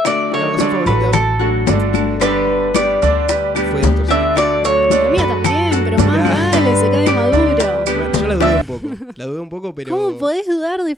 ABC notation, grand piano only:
X:1
M:4/4
L:1/8
Q:1/4=111
K:D
V:1 name="Grand piano"
z [F,FA] [D,Dd] [F,FA]2 [F,FA] [D,Dd]2 | [D,Dd]2 [G,GB] [D,Dd] [G,GB] [G,GB]2 [D,Dd]- | [D,Dd] [F,FA] [D,Dd] [F,FA]2 [F,FA] [D,Dd]2 | [D,Dd]2 [G,GB] [D,Dd] [G,GB] [G,GB]2 [D,Dd] |]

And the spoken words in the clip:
mi adaptación favorita eh, fue Doctor Sleep. La mía también, pero más Mirá. vale, se cae maduro. Bueno, yo la dudé un poco, la dudé un poco, pero ¿Cómo podés dudar de